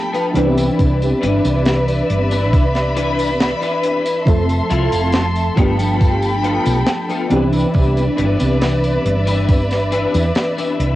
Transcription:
Already playing: F3 A3 B3 D4 G4 A4 G5 B5
0.13 B3 F4 B4, closed hi-hat, tambourine
0.34 C2 E3 B3 C4 D4 E4 G4 B4 D5 E5, closed hi-hat
0.58 closed hi-hat, tambourine
0.79 C2, kick, closed hi-hat, tambourine
1.02 closed hi-hat, tambourine
1.22 G1 D4 E4 B4, closed hi-hat
1.45 C2, closed hi-hat, tambourine
1.65 snare, closed hi-hat, tambourine
1.88 closed hi-hat, tambourine
2.09 G1 B5, closed hi-hat
2.31 D4 E4 B4, closed hi-hat, tambourine
2.53 C2, kick, closed hi-hat, tambourine
2.75 snare, closed hi-hat, tambourine
2.96 D4 E4 B4, closed hi-hat
3.19 closed hi-hat, tambourine
3.40 snare, closed hi-hat, tambourine
3.61 D4 E4 B4, closed hi-hat, tambourine
3.83 closed hi-hat
4.06 closed hi-hat, tambourine
4.25 F1 F3 A3 C4 A4 E5 C6, kick, closed hi-hat, tambourine
4.49 closed hi-hat, tambourine
4.70 C2 E4 F4 A4, closed hi-hat
4.92 F1, closed hi-hat, tambourine
5.13 snare, closed hi-hat, tambourine
5.36 closed hi-hat, tambourine
5.56 G1 F3 A3 B3 D4 F4 G4 A4 G5 B5, kick, closed hi-hat
5.79 closed hi-hat, tambourine
6.01 kick, closed hi-hat, tambourine
6.22 closed hi-hat, tambourine
6.44 B3 F4 A4, closed hi-hat
6.66 B1, closed hi-hat, tambourine
6.87 snare, closed hi-hat, tambourine
7.09 B3 F4 A4, closed hi-hat, tambourine
7.30 C2 E3 B3 C4 D4 E4 G4 B4 D5 E5, closed hi-hat
7.53 closed hi-hat, tambourine
7.74 C2, kick, closed hi-hat, tambourine
7.97 closed hi-hat, tambourine
8.17 G1 D4 E4 B4, closed hi-hat
8.40 C2, closed hi-hat, tambourine
8.61 snare, closed hi-hat, tambourine
8.84 closed hi-hat, tambourine
9.05 G1, closed hi-hat
9.27 D4 E4 B4, closed hi-hat, tambourine
9.48 kick, closed hi-hat, tambourine
9.71 snare, closed hi-hat, tambourine
9.92 D4 E4 B4, closed hi-hat
10.14 E2, closed hi-hat, tambourine
10.35 snare, closed hi-hat, tambourine
10.58 D4 E4 B4, closed hi-hat, tambourine
10.79 C2, closed hi-hat

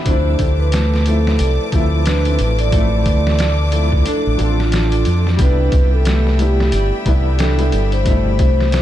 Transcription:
0.03 D2 F3 A3 D4 A4 C5 A5 D6, kick, closed hi-hat
0.08 C4 E4
0.39 D2, kick, closed hi-hat
0.60 B4
0.72 A3, snare, closed hi-hat
0.94 snare
1.05 F3 A3 C4 E4 A4, closed hi-hat
1.27 snare
1.39 C2 D5, closed hi-hat
1.72 D2 F3 A3 C4 E4, kick, closed hi-hat
2.06 D4 B4, snare, closed hi-hat
2.25 F3 A3 C4 E4, closed hi-hat
2.39 A1, closed hi-hat
2.59 D5, closed hi-hat
2.70 F3 A3, kick, closed hi-hat
2.75 C4 E4
3.06 D2 D5, kick, closed hi-hat
3.27 snare
3.39 D5, snare, closed hi-hat
3.72 F3 A3 C4 E4, closed hi-hat
3.92 kick
4.06 D4 A4, closed hi-hat
4.27 A1
4.37 A1 F3 A3 D4, closed hi-hat
4.42 C4 F4
4.60 F4, snare
4.72 D4, snare, closed hi-hat
4.92 closed hi-hat
5.05 F2, closed hi-hat
5.27 snare
5.37 C2 G3 B3 D4 G4 B4 E5 G5 B5, kick, closed hi-hat
5.42 D4 E4
5.72 C2, kick, closed hi-hat
5.93 A4
6.05 A3, snare, closed hi-hat
6.27 snare
6.38 G3 B3 D4 E4 G4, closed hi-hat
6.60 snare
6.72 G1 D5, closed hi-hat
7.05 C2 G3 B3 D4 E4, kick, closed hi-hat
7.39 D4 A4, snare, closed hi-hat
7.58 G3 B3 D4 E4, closed hi-hat
7.72 G1, closed hi-hat
7.92 C5, closed hi-hat
8.03 B2 G3 A3, kick, closed hi-hat
8.08 D4 E4
8.39 C2 C5, kick, closed hi-hat
8.61 snare
8.72 D5, snare, closed hi-hat

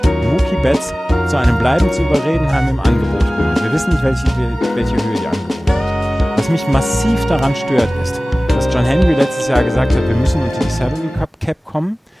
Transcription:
0.03 D#2 F#3 C#4 D#4 F4 A#4 C#5 A#5, kick, closed hi-hat
0.21 snare
0.38 kick, closed hi-hat
0.57 C#2
0.74 D#5, snare, closed hi-hat
0.93 muted fingered electric bass stroke
1.09 F2 C#4 D#4 F4 F#4 A#4 F5, kick, closed hi-hat
1.44 D#2, kick, closed hi-hat
1.78 F#3 C#4 D#4 F4 A#4, kick, closed hi-hat
1.83 C#5
1.97 C#2, closed hi-hat
2.14 snare, closed hi-hat
2.18 D#5
2.34 B1
2.49 B1, open hi-hat
2.53 F#5
2.67 closed hi-hat
2.85 C#2 G#3 B3 D#4 F4 G#4 A#4 F5 G#5, kick, closed hi-hat
3.03 snare
3.20 kick, closed hi-hat
3.38 D#2 G#3 B3 D#4 F4 G#4
3.56 snare, closed hi-hat
3.75 muted fingered electric bass stroke
3.91 B1, kick, closed hi-hat
4.26 B1 A#4 A#5, kick, snare
4.61 G#3 B3 D#4 F4 B4, snare
4.81 A#1
4.98 snare
5.15 snare
5.33 snare
5.50 snare
5.67 F#1 A#2 C#3 F#3 G#3 C#4 F#4 A#4 D#5 F#5 A#5, kick, crash
6.02 closed hi-hat
6.20 G#3 C#4 F#4 A#4, kick
6.37 C#5, snare, closed hi-hat
6.72 G#3 C#4 F#4 A#4 C#5, muted fingered electric bass stroke, kick, closed hi-hat
6.93 A#1
7.08 closed hi-hat
7.42 C#5, closed hi-hat
7.78 F1 B4, snare, closed hi-hat
8.13 closed hi-hat
8.32 A#1, kick
8.48 C2 D#3 G3 C4 D4 D#4 G4 A#4 C5 G5, kick, closed hi-hat
8.68 snare
8.85 closed hi-hat
9.02 kick
9.20 snare, closed hi-hat
9.54 G3 C4 D4 D#4 A4, muted fingered electric bass stroke, kick, closed hi-hat
9.75 C2
9.89 F1 D#3 F3 G3 A3 C4 D#4 F4 A4 D#5 A5, kick, closed hi-hat
10.25 kick, closed hi-hat
10.61 A1, snare, closed hi-hat
10.95 closed hi-hat
11.16 A1

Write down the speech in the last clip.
Mookie Betts zu einem Bleiben zu überreden, haben ihm Angebote gemacht. Wir wissen nicht, welche, welche Höhe die Angebote hat. Was mich massiv daran stört, ist, dass John Henry letztes Jahr gesagt hat, wir müssen unter die Salary Cap kommen